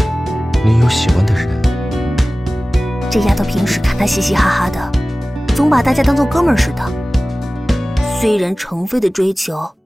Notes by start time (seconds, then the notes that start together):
Already playing: B2 D3 D4 G4
0.00 E1 B3 E4 A4
0.26 B3 E4 F#4 G4, closed hi-hat, floor tom
0.53 E1 B3 E4 G4 B4, kick, closed hi-hat
0.68 snare
0.81 B3 E4 G4 A4, closed hi-hat
0.96 D4
1.09 E1 B3 E4 G4, kick, snare, clap, closed hi-hat
1.37 A1 B3 E4 G4, closed hi-hat, floor tom
1.64 B1 D3 B3 C#4 D4 F#4, kick, closed hi-hat
1.91 B3 D4 F#4, closed hi-hat, floor tom
2.05 D2
2.18 B1 B3 D4 F#4, kick, snare, clap, closed hi-hat
2.46 B3 D4 F#4, closed hi-hat, floor tom
2.73 B1 B2 B3 D4 F#4 B4, kick, closed hi-hat
3.01 B3 D4 F#4, closed hi-hat
3.15 E4
3.29 A1 B3 D4 F#4, kick, snare
3.43 snare
3.56 A1 B3 D4 E4 F#4, snare
3.71 snare
3.84 B1 B3 D4 F#4 D5, kick, crash
4.11 B3 D4 F#4 D5, closed hi-hat, floor tom
4.25 D2
4.39 B1 B3 D4 F#4, kick, snare, clap, closed hi-hat
4.66 B3 D4 F#4 D5, closed hi-hat, floor tom
4.93 B1 B3 D4 E4 F#4 D5, kick, closed hi-hat
5.08 snare
5.21 B3 D4 F#4 D5, closed hi-hat
5.35 D4
5.49 A1 B3 D4 F#4 A4, kick, snare, clap, closed hi-hat
5.76 A1 B3 D4 F#4 D5, closed hi-hat, floor tom
5.92 E4
6.04 B1 B3 D4 F#4 B4, kick, closed hi-hat
6.31 B3 D4 F#4 B4, closed hi-hat, floor tom
6.46 D2
6.59 B1 B3 D4 F#4 B4, kick, snare, clap, closed hi-hat
6.86 B3 D4 F#4 D5, closed hi-hat, floor tom
7.14 B1 B3 D4 E4 F#4 D5, kick, closed hi-hat
7.28 snare
7.42 B3 D4 F#4 D5, closed hi-hat
7.55 D4
7.69 A1 B3 D4 F#4 C#5, kick, snare, clap, closed hi-hat
7.97 B1 B3 D4 F#4 D5, kick, crash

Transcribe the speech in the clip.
你有喜欢的人？这丫头平时看他嘻嘻哈哈的，总把大家当做哥们儿似的。虽然程飞的追求